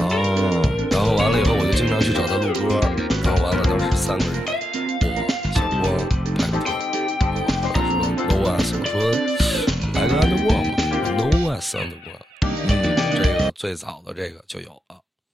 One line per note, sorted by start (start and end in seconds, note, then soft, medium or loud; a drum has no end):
0.00 0.93 C4 medium
0.00 0.93 D4 medium
0.00 0.93 F4 medium
0.00 0.93 A4 loud
0.10 1.16 A#4 medium
0.10 closed hi-hat medium
0.23 muted clean electric guitar stroke soft
0.23 closed hi-hat soft
0.36 0.57 C4 medium
0.36 0.51 D4 medium
0.36 0.50 A4 medium
0.36 closed hi-hat medium
0.51 muted clean electric guitar stroke soft
0.51 closed hi-hat soft
0.64 0.83 A1 medium
0.64 muted clean electric guitar stroke soft
0.64 kick medium
0.64 closed hi-hat medium
0.78 0.90 C4 medium
0.78 0.91 D4 medium
0.78 0.91 A4 medium
0.78 closed hi-hat soft
0.91 1.01 E1 medium
0.91 muted clean electric guitar stroke soft
0.91 snare loud
1.05 1.15 G#1 medium
1.05 muted clean electric guitar stroke soft
1.05 closed hi-hat medium
1.17 1.33 G#1 medium
1.17 1.32 B3 medium
1.17 1.32 C#4 medium
1.17 1.31 G#4 medium
1.17 1.47 C#5 medium
1.17 closed hi-hat medium
1.32 1.42 A#1 medium
1.32 1.45 B3 medium
1.32 1.45 B3 soft
1.32 1.45 C#4 medium
1.32 1.45 C#4 soft
1.32 1.46 F#4 medium
1.32 1.46 G#4 medium
1.32 closed hi-hat soft
1.45 1.64 D#2 medium
1.45 1.71 C4 medium
1.45 1.71 G4 medium
1.45 1.71 A#4 medium
1.45 1.72 D5 medium
1.45 kick loud
1.45 closed hi-hat medium
1.60 closed hi-hat soft
1.73 1.92 D#2 medium
1.73 2.52 C5 medium
1.73 kick medium
1.73 closed hi-hat medium
1.87 1.99 C4 soft
1.87 2.00 G4 soft
1.87 2.00 A#4 medium
1.87 closed hi-hat soft
2.00 2.19 D#2 medium
2.00 snare medium
2.14 2.24 A#3 medium
2.14 2.24 C4 medium
2.14 2.26 C4 medium
2.14 2.24 F4 medium
2.14 2.24 G4 medium
2.14 2.27 G4 medium
2.14 2.27 A#4 medium
2.14 closed hi-hat soft
2.27 2.68 A#3 medium
2.27 2.68 C4 medium
2.27 2.68 F4 medium
2.27 2.69 G4 medium
2.27 muted clean electric guitar stroke soft
2.27 closed hi-hat medium
2.42 muted clean electric guitar stroke soft
2.42 closed hi-hat soft
2.55 2.76 C4 medium
2.55 2.70 G4 medium
2.55 2.69 A#4 medium
2.55 closed hi-hat medium
2.70 2.78 G2 medium
2.70 muted clean electric guitar stroke soft
2.70 closed hi-hat soft
2.81 2.93 F2 medium
2.81 3.09 A#3 medium
2.81 3.10 C4 medium
2.81 3.10 F4 medium
2.81 3.10 G4 medium
2.81 muted clean electric guitar stroke soft
2.81 kick medium
2.81 closed hi-hat medium
2.97 3.06 D#2 medium
2.97 3.10 C4 soft
2.97 3.10 G4 soft
2.97 3.11 A#4 medium
2.97 closed hi-hat soft
3.10 3.20 G#1 medium
3.10 3.31 C#4 medium
3.10 3.25 F#4 medium
3.10 3.24 B4 medium
3.10 snare loud
3.24 3.33 G#1 medium
3.24 3.44 B3 medium
3.24 3.44 C#4 medium
3.24 3.44 F#4 medium
3.24 3.44 A#4 medium
3.24 muted clean electric guitar stroke soft
3.24 kick medium
3.24 closed hi-hat medium
3.36 muted clean electric guitar stroke soft
3.36 kick medium
3.36 closed hi-hat medium
3.51 3.61 A#1 medium
3.51 3.61 B3 medium
3.51 3.61 C#4 medium
3.51 3.64 C#4 soft
3.51 3.61 F#4 medium
3.51 3.65 F#4 medium
3.51 3.61 A#4 medium
3.51 3.66 B4 medium
3.51 closed hi-hat soft
3.64 3.83 G1 medium
3.64 3.75 A#3 medium
3.64 3.75 C4 medium
3.64 3.90 C4 medium
3.64 3.75 F4 medium
3.64 3.90 F4 medium
3.64 3.76 A4 medium
3.64 3.91 A#4 medium
3.64 kick loud
3.64 closed hi-hat medium
3.79 4.59 A#3 medium
3.79 4.59 C4 medium
3.79 4.59 F4 medium
3.79 4.59 A4 medium
3.79 closed hi-hat soft
3.92 4.10 G1 medium
3.92 kick medium
3.92 closed hi-hat medium
4.06 4.18 C4 soft
4.06 4.19 F4 medium
4.06 4.19 A#4 soft
4.06 closed hi-hat soft
4.20 4.38 F1 medium
4.20 snare loud
4.34 4.46 C4 medium
4.34 4.46 F4 medium
4.34 4.47 A#4 medium
4.34 closed hi-hat soft
4.47 5.60 F5 medium
4.47 muted clean electric guitar stroke soft
4.47 closed hi-hat medium
4.61 muted clean electric guitar stroke soft
4.61 closed hi-hat soft
4.73 4.95 C4 medium
4.73 4.88 F4 medium
4.73 4.87 A#4 medium
4.73 closed hi-hat medium
4.88 muted clean electric guitar stroke soft
4.88 closed hi-hat soft
5.01 5.20 A1 medium
5.01 muted clean electric guitar stroke soft
5.01 kick medium
5.01 closed hi-hat medium
5.16 5.28 C4 soft
5.16 5.29 F4 soft
5.16 5.29 A#4 medium
5.16 closed hi-hat soft
5.29 muted clean electric guitar stroke soft
5.29 snare loud
5.43 5.52 G1 medium
5.43 muted clean electric guitar stroke soft
5.43 snare soft
5.43 closed hi-hat soft
5.55 5.66 F1 medium
5.55 6.33 C4 medium
5.55 5.71 D#4 medium
5.55 6.34 D#4 medium
5.55 5.70 G4 medium
5.55 6.34 G4 medium
5.55 5.70 A4 medium
5.55 6.34 A4 medium
5.55 5.82 A5 medium
5.55 kick medium
5.55 closed hi-hat medium
5.71 5.80 C2 medium
5.71 5.82 D#4 soft
5.71 5.82 G4 medium
5.71 5.83 A4 medium
5.71 closed hi-hat soft
5.83 6.02 F1 medium
5.83 6.08 D#4 medium
5.83 6.09 G4 medium
5.83 6.09 A4 medium
5.83 closed hi-hat medium
5.99 closed hi-hat soft
6.11 6.39 F1 medium
6.11 muted clean electric guitar stroke soft
6.11 kick medium
6.11 closed hi-hat medium
6.25 6.37 D#4 soft
6.25 6.37 G4 medium
6.25 6.38 A4 medium
6.25 closed hi-hat soft
6.39 6.57 A1 medium
6.39 snare loud
6.52 6.62 C4 medium
6.52 6.62 D#4 medium
6.52 6.64 D#4 medium
6.52 6.62 G4 medium
6.52 6.65 G4 medium
6.52 6.65 A4 medium
6.52 6.63 A4 medium
6.52 closed hi-hat soft
6.66 7.06 C4 medium
6.66 7.07 D#4 medium
6.66 7.07 G4 medium
6.66 7.07 A4 medium
6.66 7.79 G5 medium
6.66 muted clean electric guitar stroke soft
6.66 closed hi-hat medium
6.80 muted clean electric guitar stroke soft
6.80 closed hi-hat soft
6.93 7.14 D#4 medium
6.93 7.08 G4 medium
6.93 7.07 A4 medium
6.93 closed hi-hat medium
7.08 muted clean electric guitar stroke medium
7.08 closed hi-hat soft
7.20 7.39 G1 medium
7.20 7.50 C4 medium
7.20 7.51 D#4 medium
7.20 7.51 G4 medium
7.20 7.51 A4 medium
7.20 muted clean electric guitar stroke soft
7.20 kick medium
7.20 closed hi-hat medium
7.35 7.47 D#4 medium
7.35 7.47 G4 medium
7.35 7.47 A4 medium
7.35 closed hi-hat soft
7.48 7.67 F1 medium
7.48 snare loud
7.63 7.73 C4 medium
7.63 7.75 D#4 medium
7.63 7.76 G4 medium
7.63 7.76 C5 medium
7.63 muted clean electric guitar stroke soft
7.63 snare soft
7.63 closed hi-hat medium
7.75 8.13 A#1 medium
7.75 8.08 C4 medium
7.75 7.96 C4 medium
7.75 8.09 D4 medium
7.75 7.90 D4 medium
7.75 8.09 F4 medium
7.75 8.09 A4 medium
7.75 7.89 A4 medium
7.75 8.01 A#5 medium
7.75 kick medium
7.75 closed hi-hat medium
7.90 muted clean electric guitar stroke medium
7.90 closed hi-hat soft
8.03 8.28 C4 medium
8.03 8.28 D4 medium
8.03 8.29 A4 medium
8.03 closed hi-hat medium
8.17 8.97 C4 medium
8.17 8.97 D4 medium
8.17 8.97 F4 medium
8.17 8.97 A4 medium
8.17 closed hi-hat soft
8.30 8.49 A#1 medium
8.30 kick medium
8.30 closed hi-hat medium
8.45 8.57 C4 soft
8.45 8.57 D4 medium
8.45 8.57 A4 medium
8.45 closed hi-hat soft
8.58 8.76 A#1 medium
8.58 muted clean electric guitar stroke soft
8.58 snare loud
8.73 8.84 C4 medium
8.73 8.84 D4 medium
8.73 8.85 A4 medium
8.73 closed hi-hat soft
8.85 9.63 D5 loud
8.85 muted clean electric guitar stroke soft
8.85 closed hi-hat medium
9.00 muted clean electric guitar stroke soft
9.00 closed hi-hat soft
9.12 9.34 C4 medium
9.12 9.27 D4 medium
9.12 9.26 A4 medium
9.12 closed hi-hat medium
9.27 muted clean electric guitar stroke soft
9.27 closed hi-hat soft
9.40 9.58 A1 medium
9.40 muted clean electric guitar stroke soft
9.40 kick medium
9.40 closed hi-hat medium
9.54 9.67 C4 soft
9.54 9.67 D4 soft
9.54 9.68 A4 medium
9.54 closed hi-hat soft
9.67 9.77 E1 medium
9.67 snare loud
9.81 9.91 G#1 medium
9.81 muted clean electric guitar stroke soft
9.81 closed hi-hat medium
9.94 10.05 G#1 medium
9.94 10.09 C#4 medium
9.94 10.09 E4 medium
9.94 10.08 G#4 medium
9.94 10.23 F#5 medium
9.94 closed hi-hat medium
10.08 10.19 A#1 medium
10.08 10.22 B3 medium
10.08 10.22 C#4 medium
10.08 10.21 C#4 soft
10.08 10.22 E4 medium
10.08 10.22 F#4 medium
10.08 10.23 G#4 medium
10.08 10.22 G#4 medium
10.08 closed hi-hat soft
10.22 10.41 D#2 medium
10.22 10.47 C4 medium
10.22 10.48 D#4 medium
10.22 10.48 G4 medium
10.22 11.83 G5 medium
10.22 kick loud
10.22 closed hi-hat medium
10.37 closed hi-hat soft
10.49 10.68 D#2 medium
10.49 muted clean electric guitar stroke soft
10.49 kick medium
10.49 closed hi-hat medium
10.64 10.76 C4 soft
10.64 10.76 D#4 soft
10.64 10.77 G4 medium
10.64 closed hi-hat soft
10.77 10.96 D#2 medium
10.77 muted clean electric guitar stroke soft
10.77 snare loud
10.91 11.00 A#3 medium
10.91 11.01 C4 medium
10.91 11.03 C4 medium
10.91 11.04 D#4 medium
10.91 11.01 F4 medium
10.91 11.04 G4 medium
10.91 11.01 G4 medium
10.91 closed hi-hat medium
11.03 11.31 A#3 medium
11.03 11.31 C4 medium
11.03 11.32 F4 medium
11.03 11.32 G4 medium
11.03 muted clean electric guitar stroke soft
11.03 closed hi-hat medium
11.19 muted clean electric guitar stroke soft
11.19 closed hi-hat soft
11.32 kick medium
11.32 crash medium
12.42 12.52 C2 medium
12.42 12.63 D#3 medium
12.42 12.82 A#3 medium
12.42 12.56 A#3 medium
12.42 12.82 D4 medium
12.42 12.55 D4 medium
12.42 12.83 D#4 medium
12.42 12.83 G4 medium
12.42 kick loud
12.42 crash medium
12.56 muted clean electric guitar stroke soft
12.56 closed hi-hat soft
12.69 13.24 D5 medium
12.69 muted clean electric guitar stroke soft
12.69 kick medium
12.69 closed hi-hat medium
12.83 12.93 D#2 medium
12.83 12.95 D#3 medium
12.83 12.96 A#3 medium
12.83 12.96 D4 medium
12.83 closed hi-hat soft
12.96 13.16 C3 medium
12.96 13.37 A#3 medium
12.96 13.37 D4 medium
12.96 13.37 D#4 medium
12.96 13.38 G4 medium
12.96 snare loud
13.11 13.22 D#3 medium
13.11 13.23 A#3 medium
13.11 13.23 D4 medium
13.11 closed hi-hat medium
13.24 13.50 D#5 medium
13.24 muted clean electric guitar stroke soft
13.24 kick medium
13.24 closed hi-hat medium
13.38 13.47 C2 medium
13.38 muted clean electric guitar stroke soft
13.38 snare soft
13.38 closed hi-hat soft